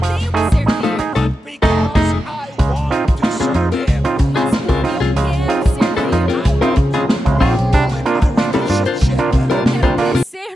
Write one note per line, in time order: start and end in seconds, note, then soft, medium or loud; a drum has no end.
0.02 0.47 F1 medium
0.02 0.16 F3 medium
0.02 closed hi-hat loud
0.20 snare soft
0.20 closed hi-hat medium
0.34 0.48 A3 medium
0.34 0.48 D#4 medium
0.34 0.48 G#4 loud
0.34 closed hi-hat medium
0.51 0.66 A1 loud
0.51 0.58 D#4 soft
0.51 0.58 G#4 soft
0.51 kick loud
0.51 closed hi-hat medium
0.66 0.80 D#4 medium
0.66 0.80 G#4 medium
0.66 snare loud
0.83 0.96 F3 medium
0.83 0.97 A3 medium
0.83 0.97 D#4 medium
0.83 0.96 A4 medium
0.83 closed hi-hat medium
0.99 1.12 D#4 medium
0.99 1.12 G#4 medium
0.99 muted picked electric bass stroke medium
0.99 closed hi-hat medium
1.15 1.30 C2 medium
1.15 1.27 A3 medium
1.15 1.26 D#4 medium
1.15 1.26 A4 medium
1.15 closed hi-hat medium
1.62 1.85 F1 medium
1.62 1.85 A3 medium
1.62 1.86 A3 medium
1.62 1.79 D#4 loud
1.62 1.85 D#4 medium
1.62 1.85 G#4 loud
1.62 1.85 A4 loud
1.62 kick loud
1.62 snare medium
1.62 crash medium
1.95 2.17 F1 loud
1.95 2.18 A3 medium
1.95 2.12 D#4 loud
1.95 2.18 D#4 medium
1.95 2.17 G#4 loud
1.95 kick loud
1.95 snare loud
1.95 crash medium
2.58 2.88 C#2 loud
2.58 2.72 C#3 medium
2.58 7.69 F3 medium
2.58 2.72 G#3 medium
2.58 10.23 C4 medium
2.58 7.69 C#4 medium
2.58 7.69 G#4 medium
2.58 kick loud
2.58 closed hi-hat loud
2.76 closed hi-hat medium
2.91 3.04 C4 medium
2.91 3.05 D#4 medium
2.91 3.05 F4 loud
2.91 closed hi-hat medium
3.08 3.14 D#4 soft
3.08 3.14 F4 soft
3.08 muted picked electric bass stroke soft
3.08 kick loud
3.08 closed hi-hat medium
3.22 3.36 D#4 medium
3.22 3.36 F4 medium
3.22 snare loud
3.39 3.52 C#3 medium
3.39 3.52 G#3 medium
3.39 3.54 C4 medium
3.39 3.54 F4 medium
3.39 3.53 G#4 medium
3.39 muted picked electric bass stroke soft
3.39 closed hi-hat medium
3.54 3.70 F2 medium
3.54 3.69 D#4 medium
3.54 3.69 F4 medium
3.54 closed hi-hat medium
3.72 3.83 C4 medium
3.72 3.83 F4 medium
3.72 3.82 A#4 medium
3.72 closed hi-hat soft
3.87 4.03 C#2 loud
3.87 kick medium
3.87 closed hi-hat medium
4.04 4.16 C4 medium
4.04 4.17 D#4 medium
4.04 4.17 F4 medium
4.04 closed hi-hat medium
4.19 4.35 C#3 loud
4.19 kick medium
4.19 closed hi-hat medium
4.36 4.48 C#3 medium
4.36 4.48 G#3 medium
4.36 4.50 C4 medium
4.36 4.49 F4 medium
4.36 4.49 G#4 medium
4.36 closed hi-hat medium
4.51 4.59 D#4 soft
4.51 4.59 F4 soft
4.51 muted picked electric bass stroke soft
4.51 snare medium
4.68 4.83 C#2 medium
4.68 4.81 C#3 medium
4.68 4.81 G#3 medium
4.68 4.82 C4 medium
4.68 4.82 F4 medium
4.68 4.81 A#4 medium
4.68 kick medium
4.68 closed hi-hat soft
4.83 4.97 C4 medium
4.83 4.97 D#4 medium
4.83 4.97 F4 medium
4.83 open hi-hat medium
5.00 5.14 C2 medium
5.00 5.11 C4 medium
5.00 5.11 F4 medium
5.00 5.11 G#4 medium
5.00 snare soft
5.00 closed hi-hat soft
5.16 5.45 C#2 medium
5.16 5.30 C#3 medium
5.16 5.30 G#3 medium
5.16 closed hi-hat medium
5.33 closed hi-hat medium
5.48 5.61 C4 medium
5.48 5.62 D#4 medium
5.48 5.62 F4 loud
5.48 closed hi-hat medium
5.65 5.71 D#4 soft
5.65 5.71 F4 soft
5.65 muted picked electric bass stroke soft
5.65 kick loud
5.65 closed hi-hat medium
5.80 5.94 D#4 medium
5.80 5.94 F4 medium
5.80 snare loud
5.97 6.09 C#3 medium
5.97 6.09 G#3 medium
5.97 6.17 C4 medium
5.97 6.17 F4 medium
5.97 6.16 A#4 medium
5.97 muted picked electric bass stroke soft
5.97 closed hi-hat soft
6.12 6.28 F2 medium
6.12 6.26 D#4 medium
6.12 6.26 F4 medium
6.12 closed hi-hat medium
6.28 6.40 C4 medium
6.28 6.39 F4 medium
6.28 6.39 A#4 medium
6.28 closed hi-hat soft
6.45 6.60 C#2 loud
6.45 kick loud
6.45 closed hi-hat medium
6.61 6.73 C4 medium
6.61 6.75 C4 medium
6.61 6.73 D#4 medium
6.61 6.74 F4 medium
6.61 6.73 F4 medium
6.61 6.74 A#4 medium
6.61 closed hi-hat medium
6.76 6.92 C#3 loud
6.76 kick medium
6.76 closed hi-hat medium
6.94 7.06 C#3 medium
6.94 7.06 G#3 medium
6.94 7.04 C4 medium
6.94 7.04 F4 medium
6.94 7.04 G#4 medium
6.94 closed hi-hat medium
7.08 7.15 D#4 soft
7.08 7.15 F4 soft
7.08 snare medium
7.25 7.39 C#2 medium
7.25 7.37 C#3 medium
7.25 7.37 G#3 medium
7.25 kick medium
7.25 closed hi-hat soft
7.40 7.56 A#1 medium
7.40 7.54 C4 medium
7.40 7.55 C4 medium
7.40 7.54 D#4 medium
7.40 7.54 F4 medium
7.40 7.55 F4 medium
7.40 7.56 G#4 medium
7.40 kick medium
7.40 open hi-hat medium
7.59 7.73 B1 medium
7.59 closed hi-hat medium
7.73 8.02 C2 medium
7.73 7.87 C3 medium
7.73 10.23 D3 medium
7.73 7.87 G3 medium
7.73 10.23 A#3 medium
7.73 7.85 D4 loud
7.73 10.23 F4 medium
7.73 kick loud
7.73 closed hi-hat loud
7.89 snare soft
7.89 closed hi-hat medium
8.05 8.18 A#3 loud
8.05 8.19 D4 medium
8.05 8.19 F4 loud
8.05 closed hi-hat medium
8.22 8.28 D4 soft
8.22 8.28 F4 soft
8.22 muted picked electric bass stroke soft
8.22 kick loud
8.22 closed hi-hat medium
8.37 8.50 D4 medium
8.37 8.51 F4 medium
8.37 snare loud
8.53 8.66 C3 medium
8.53 8.66 G3 medium
8.53 8.74 D4 medium
8.53 8.74 F4 medium
8.53 8.73 A#4 medium
8.53 muted picked electric bass stroke soft
8.53 closed hi-hat medium
8.68 8.85 G2 loud
8.68 8.83 D4 medium
8.68 8.83 F4 medium
8.68 closed hi-hat medium
8.85 8.97 D4 medium
8.85 8.97 F4 medium
8.85 8.96 C5 medium
8.85 closed hi-hat soft
9.01 9.17 C2 loud
9.01 kick medium
9.01 closed hi-hat medium
9.18 9.30 A#3 medium
9.18 9.30 D4 medium
9.18 9.30 F4 medium
9.18 closed hi-hat soft
9.32 9.49 C3 loud
9.32 kick medium
9.32 closed hi-hat medium
9.50 9.62 C3 medium
9.50 9.62 G3 medium
9.50 9.63 D4 medium
9.50 9.63 F4 medium
9.50 9.63 A#4 medium
9.50 closed hi-hat medium
9.65 9.81 C3 loud
9.65 9.73 D4 soft
9.65 9.73 F4 soft
9.65 snare medium
9.82 9.94 C3 medium
9.82 9.95 G3 medium
9.82 9.96 D4 medium
9.82 9.96 F4 medium
9.82 9.95 C5 medium
9.82 kick medium
9.82 closed hi-hat soft
9.98 10.11 A#3 medium
9.98 10.11 D4 medium
9.98 10.12 F4 medium
9.98 muted picked electric bass stroke soft
9.98 open hi-hat medium
10.15 10.23 C3 loud
10.15 10.23 D4 medium
10.15 10.23 F4 medium
10.15 10.23 A#4 medium
10.15 snare soft
10.15 closed hi-hat soft